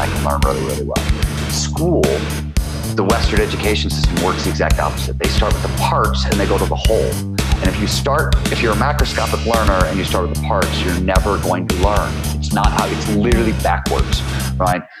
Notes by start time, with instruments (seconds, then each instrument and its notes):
Already playing: picked electric bass F1
0.02 closed hi-hat
0.15 picked electric bass D2, closed hi-hat
0.30 closed hi-hat
0.42 picked electric bass D2, kick, closed hi-hat
0.69 closed hi-hat
0.96 picked electric bass D2, snare, closed hi-hat
1.09 kick
1.22 picked electric bass D2, kick, closed hi-hat
1.36 snare
1.49 picked electric bass D2, closed hi-hat
1.77 picked electric bass D2, closed hi-hat
2.03 picked electric bass D2, snare, closed hi-hat
2.30 closed hi-hat
2.57 picked electric bass D2, kick, closed hi-hat
2.83 picked electric bass A2, closed hi-hat
3.10 picked electric bass D2, snare, closed hi-hat
3.24 kick
3.37 picked electric bass D2, kick, closed hi-hat
3.63 picked electric bass D2, closed hi-hat
3.90 picked electric bass D2, closed hi-hat
4.04 kick
4.17 picked electric bass D2, snare, closed hi-hat
4.44 picked electric bass D2, closed hi-hat
4.70 picked electric bass C2, kick, closed hi-hat
4.97 closed hi-hat
5.24 picked electric bass C2, snare, closed hi-hat
5.38 kick
5.51 picked electric bass C2, kick, closed hi-hat
5.77 picked electric bass C2, closed hi-hat
6.04 picked electric bass C2, closed hi-hat
6.32 picked electric bass C2, snare, closed hi-hat
6.58 closed hi-hat
6.85 picked electric bass C2, kick, closed hi-hat
7.12 picked electric bass G2, closed hi-hat
7.38 picked electric bass C2, snare, closed hi-hat
7.52 kick
7.65 picked electric bass C2, kick, closed hi-hat
7.91 picked electric bass C2, closed hi-hat
8.19 picked electric bass C2, closed hi-hat
8.32 kick
8.45 picked electric bass C2, snare, closed hi-hat
8.72 picked electric bass C2, closed hi-hat
8.99 picked electric bass D2, kick, crash
9.27 closed hi-hat
9.54 picked electric bass D2, snare, closed hi-hat
9.67 kick
9.80 picked electric bass D2, kick, closed hi-hat
10.07 picked electric bass D2, closed hi-hat
10.35 picked electric bass D2, closed hi-hat
10.62 picked electric bass D2, snare, closed hi-hat
10.88 closed hi-hat
11.15 picked electric bass D2, kick, closed hi-hat
11.43 picked electric bass A2, closed hi-hat
11.70 picked electric bass D2, snare, closed hi-hat
11.83 kick
11.96 picked electric bass D2, kick, closed hi-hat
12.24 picked electric bass D2, closed hi-hat
12.51 picked electric bass D2, closed hi-hat
12.64 kick
12.77 picked electric bass D2, snare, closed hi-hat
13.05 picked electric bass D2, closed hi-hat
13.32 picked electric bass C2, kick, closed hi-hat
13.60 closed hi-hat
13.86 picked electric bass C2, snare, closed hi-hat
13.99 kick
14.13 picked electric bass C2, kick, closed hi-hat
14.27 snare
14.40 picked electric bass C2, closed hi-hat
14.67 picked electric bass C2, closed hi-hat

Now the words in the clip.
I can learn really, really well. School, the Western education system works the exact opposite. They start with the parts and they go to the whole. And if you start, if you're a macroscopic learner and you start with the parts, you're never going to learn. It's not how, it's literally mm. backwards, right?